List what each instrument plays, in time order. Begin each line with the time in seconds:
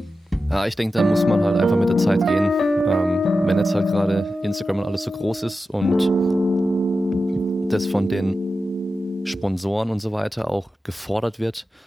0.32 upright bass D2
0.98 tine electric piano F3 G3 D4 F4 D5
1.63 tine electric piano A#3 A#4
1.95 tine electric piano F3 G3 D4
2.21 tine electric piano F5
2.27 tine electric piano D#4 D#5
2.59 tine electric piano D4 D5
2.92 tine electric piano D#4 D#5
3.25 tine electric piano F3 G3 D5
5.82 tine electric piano G3 C4
5.88 tine electric piano F4 A4